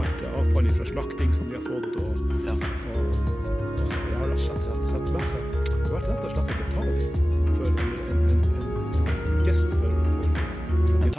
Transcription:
Already playing: synth drone D#3 F#3 A#3 D#4, synth texture A#4
0.04 bansuri A#4, kick, clap, shaker
0.23 darbuka ka, shaker
0.36 analog synth bass D#2, marimba F4, darbuka tek
0.54 darbuka dum, shaker
0.68 marimba F#4, kick, darbuka dum, shaker
0.86 analog synth bass A#1, marimba G#4, darbuka ka, shaker
1.01 marimba C#4, darbuka tek
1.19 analog synth bass D#2, clap, darbuka ka, shaker
1.51 marimba D#4
1.66 marimba F4, cross-stick
1.83 marimba F#4, cross-stick
1.98 analog synth bass C#2, synth drone C#3 G#3 D#4 C#5, kick, shaker
2.16 marimba C#4, shaker
2.30 marimba F4, darbuka tek
2.48 analog synth bass C#2, shaker
2.62 kick, clap, shaker
2.80 darbuka ka, shaker
2.94 analog synth bass C#2, bansuri F4, marimba G#4, darbuka tek
3.11 darbuka dum, shaker
3.27 marimba A#4, kick, shaker
3.44 analog synth bass G#1, marimba C#5, darbuka ka, shaker
3.59 marimba C#4, darbuka dum
3.77 analog synth bass C#2, shaker
3.91 kick, clap, darbuka dum, shaker
4.09 analog synth bass C#2, marimba F4, shaker
4.24 marimba G#4, bansuri A#4
4.28 bansuri G#4
4.41 marimba A#4, darbuka ka, shaker
4.56 analog synth bass C#2, synth drone C#4, kick, shaker
4.74 marimba C#4, shaker
4.88 marimba F4, darbuka tek
5.06 analog synth bass C#2, shaker
5.21 kick, clap, shaker
5.38 darbuka ka, shaker
5.53 analog synth bass C#2, marimba G#4, bansuri A#4, darbuka tek
5.71 darbuka dum, shaker
5.85 bansuri G#4, marimba A#4, kick, darbuka dum, shaker
6.03 analog synth bass G#1, marimba C#5, darbuka ka, shaker
6.17 marimba C#4, darbuka tek
6.35 analog synth bass C#2, darbuka ka, shaker
6.50 kick, clap, shaker
6.67 analog synth bass C#2, marimba F4, shaker
6.82 marimba G#4
7.00 marimba A#4, shaker
7.14 analog synth bass D#2, synth drone D#3 F#3 A#3, bansuri F4, kick, shaker
7.32 marimba C#4, shaker
7.47 marimba D#4, darbuka tek
7.64 analog synth bass D#2, shaker
7.79 kick, clap, shaker
7.97 darbuka ka, shaker
8.11 analog synth bass D#2, marimba F4, darbuka tek
8.29 darbuka dum, shaker
8.43 marimba F#4, bansuri G#4, kick, shaker
8.60 analog synth bass A#1, marimba G#4, darbuka ka, shaker
8.76 marimba C#4, darbuka dum
8.93 analog synth bass D#2, shaker
9.07 bansuri A#4, kick, clap, darbuka dum, shaker
9.25 analog synth bass D#2, marimba D#4, shaker
9.40 marimba F4
9.57 marimba F#4, darbuka ka, shaker
9.71 analog synth bass D#2, bansuri G4, kick, shaker
9.85 bansuri G#4
9.90 marimba C#4, shaker
10.05 marimba D#4, darbuka tek
10.22 analog synth bass D#2, shaker
10.37 kick, clap, shaker
10.54 darbuka ka, shaker
10.69 analog synth bass D#2, marimba F4, bansuri F#4, darbuka tek
10.86 darbuka dum, shaker
11.00 bansuri F4, marimba F#4, kick, darbuka dum, shaker

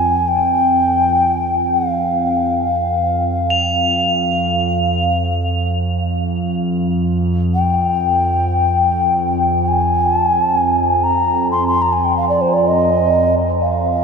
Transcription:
Already playing: ambient pad F2, ocarina G#5
0.28 ocarina G5
1.74 ocarina F5
3.02 ambient pad F2
3.50 crotales F7
7.54 ocarina G5
9.68 ocarina G#5
10.16 ocarina A5
10.29 ocarina G#5
10.43 ocarina A5
10.56 ocarina G#5
11.03 ocarina A#5
11.51 ocarina C6
11.68 ocarina C6
11.82 ocarina A#5
11.93 ocarina G#5
12.04 ocarina G5
12.17 ocarina F5
12.29 ocarina D5
12.41 ocarina C5
12.53 ocarina D5
12.67 ocarina D#5
13.62 ocarina F5

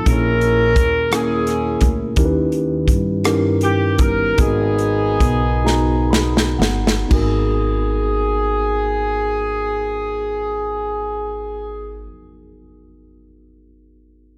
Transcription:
0.06 upright bass A#1, tine electric piano A#2 A#3 C#4 E4 G#4 A#4, horn section C#4 E4 A#4, kick, closed hi-hat
0.41 closed hi-hat
0.76 upright bass D#2, kick, closed hi-hat
1.11 tine electric piano A#3 C#4 E4 G#4 A#4, horn section C#4 E4 G#4, cross-stick, closed hi-hat
1.47 cross-stick, closed hi-hat
1.81 upright bass D2, kick, closed hi-hat
2.16 upright bass D#2, tine electric piano D#3 C#4 D#4 E4 G4 A#4, kick, closed hi-hat
2.25 tine electric piano B4
2.52 closed hi-hat
2.88 upright bass G2, kick, closed hi-hat
3.24 tine electric piano C#4 D#4 E4 G4 A#4, cross-stick, closed hi-hat
3.61 horn section G4, closed hi-hat
3.98 upright bass G1, horn section A#4, kick, closed hi-hat
4.38 upright bass G#1, tine electric piano G#2 B3 D#4 F#4 G#4 A#4, horn section B3 D#4 G#4, kick, closed hi-hat
4.79 closed hi-hat
5.20 upright bass B1, kick, closed hi-hat
5.64 tine electric piano B3 D#4 F#4 G#4 A#5, snare
6.11 tine electric piano B5, snare
6.37 snare
6.59 upright bass G1, tine electric piano F#5, snare
6.87 snare
7.07 upright bass G#1, tine electric piano G#1 B3 D#4 F#4, kick, crash
7.12 horn section G#4, tine electric piano G#4 A#4

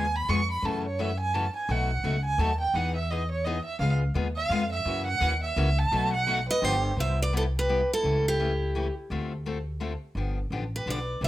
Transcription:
Already playing: upright bass D#2, violin G#5
0.16 violin B5
0.28 upright bass F2, steel-string acoustic guitar C#3 G#3 B3 F4 G#4, violin C#6
0.51 violin B5
0.62 upright bass F#2, steel-string acoustic guitar C#3 E3 A3 C#4 F#4, violin A5
0.87 violin C#5
0.99 steel-string acoustic guitar C#3 E3 A3 C#4 F#4, violin E5
1.20 violin G#5
1.34 steel-string acoustic guitar C#3 E3 A3 C#4 F#4, violin A5
1.56 violin G#5
1.69 upright bass B1, steel-string acoustic guitar B2 F#3 A3 D#4 F#4, violin F#5
2.04 upright bass C#2, steel-string acoustic guitar B2 F#3 A3 D#4 F#4
2.25 violin G#5
2.38 upright bass D#2, steel-string acoustic guitar B2 F#3 A3 D#4 F#4, violin A5
2.61 violin G5
2.74 upright bass E2, steel-string acoustic guitar E3 B3 D#4 G#4, violin F#5
2.96 violin E5
3.11 steel-string acoustic guitar E3 B3 D#4 G#4, violin D#5
3.32 violin C#5
3.45 steel-string acoustic guitar E3 B3 D#4 G#4, violin D#5
3.65 violin E5
3.79 upright bass C#2, steel-string acoustic guitar C#3 G#3 B3 F4 G#4, violin F5
4.14 upright bass D#2, steel-string acoustic guitar C#3 G#3 B3 F4 G#4
4.36 violin F5
4.49 upright bass F2, steel-string acoustic guitar C#3 G#3 B3 F4 G#4
4.72 violin E5
4.85 upright bass F#2, steel-string acoustic guitar C#3 E3 A#3 C#4 F#4
5.06 violin F#5
5.20 upright bass D#2, steel-string acoustic guitar C#3 E3 A#3 C#4 F#4
5.44 violin E5
5.56 upright bass C#2, steel-string acoustic guitar C#3 E3 A#3 C#4 F#4
5.79 violin A5
5.92 upright bass B1, steel-string acoustic guitar B2 F#3 A3 D#4 F#4
6.13 violin F#5
6.27 steel-string acoustic guitar B2 F#3 A3 D#4 F#4
6.49 violin B4, steel-string acoustic guitar D#5
6.62 upright bass G1, steel-string acoustic guitar D3 F3 B3 D4 G4 C5, violin G4
6.97 upright bass C2, steel-string acoustic guitar C3 G3 B3 E4 G4 E5, violin C5
7.22 violin B4, steel-string acoustic guitar D5
7.33 steel-string acoustic guitar C3 G3 B3 E4 G4, violin E4
7.37 steel-string acoustic guitar A4
7.58 violin G4, steel-string acoustic guitar B4
7.69 steel-string acoustic guitar C3 G3 B3 E4 G4
7.93 violin E4, steel-string acoustic guitar A4
8.03 upright bass C#2, steel-string acoustic guitar C#3 E3 A3 C#4 G4
8.28 violin E4, steel-string acoustic guitar G4
8.39 steel-string acoustic guitar C#3 E3 A3 C#4 G4
8.75 steel-string acoustic guitar C#3 E3 A3 C#4 G4
9.10 upright bass D2, steel-string acoustic guitar D3 A3 C4 F4 A4
9.46 steel-string acoustic guitar D3 A3 C4 F4 A4
9.80 steel-string acoustic guitar D3 A3 C4 F4 A4
10.15 upright bass G1, steel-string acoustic guitar D3 F3 B3 D4 G4
10.50 upright bass A1, steel-string acoustic guitar D3 F3 B3 D4 G4
10.76 violin G4, steel-string acoustic guitar B4
10.86 upright bass B1, steel-string acoustic guitar D3 F3 B3 D4 G4, violin B4
10.90 steel-string acoustic guitar D5
11.21 upright bass C2, steel-string acoustic guitar C3 G3 B3 E4 G4 E5, violin C5

